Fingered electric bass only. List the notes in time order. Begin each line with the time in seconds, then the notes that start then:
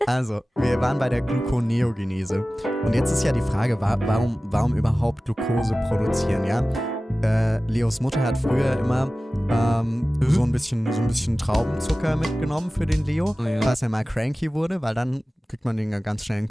0.59 E1
1.12 B1
2.83 G1
2.99 C2
3.86 G1
4.36 muted fingered electric bass stroke
4.54 D2
5.57 B1
5.72 F#1
6.07 F1
6.60 C2
7.10 A1
8.31 C2
8.46 G1
9.33 G1
9.83 muted fingered electric bass stroke
10.02 D2
11.05 B1
11.21 F1
11.55 E1
12.08 B1
12.58 muted fingered electric bass stroke
12.76 G1